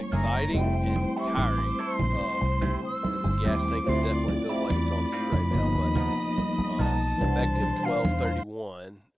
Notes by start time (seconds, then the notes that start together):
Already playing: G#3 A#3 C#4 E4 C#5 C#6
0.12 F#1 A#3 E4 G#4 A#5, high conga
0.33 muted clean electric guitar stroke
0.51 F1 G3 A3 C5 C6
0.55 C4 E4 G4 G5
0.75 muted clean electric guitar stroke
0.96 muted clean electric guitar stroke, muted conga
1.16 A3 E4 G4 D6
1.37 A1, muted clean electric guitar stroke, high conga
1.58 muted clean electric guitar stroke
1.79 A3 E4 A4 C6
1.99 A#1, muted clean electric guitar stroke, low conga
2.41 C2, muted clean electric guitar stroke
2.61 A3 E4 G4, muted conga, low conga
2.82 E6, muted clean electric guitar stroke
3.03 muted clean electric guitar stroke, high conga
3.24 G1, muted clean electric guitar stroke, high conga
3.44 D#2 G3 A3 C4 E4 G4, high conga
3.48 D6
3.65 muted clean electric guitar stroke
3.84 D2 F3 A3 C4 E4 F4 D5 D6, muted conga
3.89 E4 C6
4.28 muted clean electric guitar stroke, muted conga
4.49 F3 C4 E4 B5
4.70 E2, muted clean electric guitar stroke, high conga
4.92 muted clean electric guitar stroke
5.12 F3 C4 F4
5.32 F2, muted clean electric guitar stroke, low conga
5.51 G1 F3 A#3 B3 D#5 D#6, low conga
5.57 D#4
5.75 D#2, muted clean electric guitar stroke
5.95 F3 B3 D#4, muted conga, low conga
6.17 muted clean electric guitar stroke
6.38 muted clean electric guitar stroke, high conga
6.58 muted clean electric guitar stroke, muted fingered electric bass stroke, high conga
6.79 B1 F3 B3 D#4 A5, high conga
7.00 muted clean electric guitar stroke
7.18 C2 B2 E3 G3 B3 C5 C6, muted conga
7.22 D4
7.62 muted clean electric guitar stroke, muted conga
7.83 E3 B3 D4 F5
8.04 E2, muted clean electric guitar stroke, high conga
8.25 muted clean electric guitar stroke